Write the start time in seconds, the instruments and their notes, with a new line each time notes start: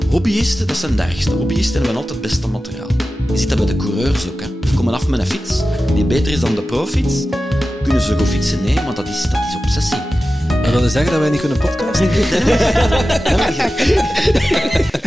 Already playing: fm electric piano F#3 C#4 E4 A4
0.02 fingered electric bass F#1, kick, closed hi-hat
0.11 fingered electric bass F#2, closed hi-hat
0.41 muted fingered electric bass stroke, kick, closed hi-hat
0.59 fingered electric bass F#2, closed hi-hat
0.69 snare, clap, closed hi-hat
0.89 fingered electric bass F#1, kick
0.98 fingered electric bass E1, closed hi-hat
1.17 fingered electric bass F#1, closed hi-hat
1.26 fingered electric bass B1, fm electric piano A3 C#4 D#4 B4, kick, closed hi-hat
1.34 fm electric piano E4
1.56 kick, closed hi-hat
1.75 fingered electric bass C#2, closed hi-hat
1.84 snare, clap, closed hi-hat
2.14 muted fingered electric bass stroke, closed hi-hat
2.32 fingered electric bass B1, kick, closed hi-hat
2.42 fingered electric bass B2, closed hi-hat
2.71 muted fingered electric bass stroke, closed hi-hat
2.90 fingered electric bass B2, kick, closed hi-hat
3.00 snare, clap, closed hi-hat
3.19 fingered electric bass B1
3.29 fingered electric bass B1, fm electric piano A3 C#4 E4 A4, closed hi-hat
3.48 fingered electric bass C#2, closed hi-hat
3.57 fingered electric bass F#1, fm electric piano F#3 C#4 E4 A4, kick, closed hi-hat
3.87 closed hi-hat
4.06 fingered electric bass A1, kick, closed hi-hat
4.15 snare, clap, closed hi-hat
4.44 muted fingered electric bass stroke, closed hi-hat
4.63 fingered electric bass F#1, kick, closed hi-hat
4.73 fingered electric bass F#2, closed hi-hat
5.02 muted fingered electric bass stroke, kick, closed hi-hat
5.21 fingered electric bass F#2, closed hi-hat
5.31 snare, clap, closed hi-hat
5.50 fingered electric bass F#1, fm electric piano F#4 D#5, kick
5.60 fingered electric bass A1, fm electric piano G#4 E5, closed hi-hat
5.79 fingered electric bass B1, fm electric piano E4 C#5, closed hi-hat
5.88 fingered electric bass E1, fm electric piano E3 B3 D#4 G#4, kick, closed hi-hat
6.17 kick, closed hi-hat
6.36 fingered electric bass E2, closed hi-hat
6.46 snare, clap, closed hi-hat
6.75 muted fingered electric bass stroke, closed hi-hat
6.94 fingered electric bass D#2, kick, closed hi-hat
7.03 fingered electric bass C#3, fm electric piano F#3 B3 C#4 G#4, closed hi-hat
7.33 grand piano C#5, muted fingered electric bass stroke, closed hi-hat
7.52 fingered electric bass C#3, kick, closed hi-hat
7.61 snare, clap, closed hi-hat
7.81 fingered electric bass C#2
7.90 fingered electric bass C#2, grand piano D#5, kick, closed hi-hat
8.09 fingered electric bass D#2, closed hi-hat
8.19 fingered electric bass G#1, fm electric piano F#3 B3 D#4 F#4, kick, closed hi-hat, crash, shaker
8.28 fm electric piano G#4
8.38 shaker
8.48 closed hi-hat, shaker
8.67 fingered electric bass B1, kick, closed hi-hat, shaker
8.77 grand piano F#5, snare, clap, closed hi-hat, shaker
8.96 shaker
9.06 muted fingered electric bass stroke, open hi-hat, shaker
9.25 fingered electric bass F#1, kick, closed hi-hat, shaker
9.35 grand piano G#5, closed hi-hat, shaker
9.54 shaker
9.64 fingered electric bass G#1, kick, closed hi-hat
9.83 closed hi-hat, shaker
9.92 grand piano F#5, snare, clap, closed hi-hat, shaker
10.12 fingered electric bass G#1, kick, shaker
10.21 fingered electric bass C#2, open hi-hat
10.40 fingered electric bass D#2, closed hi-hat, shaker
10.49 fingered electric bass G#1, fm electric piano F#3 B3 D#4 F#4, grand piano D#5, kick, closed hi-hat, shaker
10.69 shaker
10.79 kick, closed hi-hat, shaker
10.98 fingered electric bass B1, closed hi-hat, shaker
11.07 grand piano C#5, snare, clap, closed hi-hat, shaker
11.27 shaker
11.37 muted fingered electric bass stroke, open hi-hat, shaker
11.55 fingered electric bass F#1, kick, closed hi-hat, shaker
11.61 grand piano D#5
11.65 grand piano C#5, closed hi-hat, shaker
11.79 grand piano B4
11.84 grand piano C#5, shaker
11.94 fingered electric bass G#1, fm electric piano F#3 B3 D#4 F#4, grand piano D#5, closed hi-hat
12.13 kick, closed hi-hat, shaker
12.23 snare, clap, closed hi-hat, shaker
12.42 fingered electric bass G#1, shaker
12.47 grand piano D#5
12.52 fingered electric bass A1, grand piano E5, open hi-hat
12.71 fingered electric bass B1, closed hi-hat, shaker
12.80 fingered electric bass E1, fm electric piano F#3 E4 F#4 G#4, kick, closed hi-hat, shaker
13.00 shaker
13.10 closed hi-hat, shaker
13.28 fingered electric bass G#1, kick, closed hi-hat, shaker
13.38 grand piano F#5, snare, clap, closed hi-hat, shaker
13.58 shaker
13.67 muted fingered electric bass stroke, open hi-hat, shaker
13.86 fingered electric bass E1, kick, closed hi-hat, shaker
13.96 grand piano G#5, closed hi-hat, shaker
14.15 shaker
14.25 fingered electric bass F#1, kick, closed hi-hat
14.44 closed hi-hat, shaker
14.54 grand piano E5, snare, clap, closed hi-hat, shaker
14.73 fingered electric bass F#1, kick, shaker
14.83 fingered electric bass A1, open hi-hat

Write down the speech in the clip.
Hobbyisten, dat zijn de ergste. Hobbyisten hebben altijd het beste materiaal. Je ziet dat bij de coureurs ook, hè. Die komen af met een fiets, die beter is dan de profiets. Kunnen ze goed fietsen? Nee, maar dat is, dat is obsessie. En wil je zeggen dat wij niet kunnen podcasten? Dat heb ik gezegd.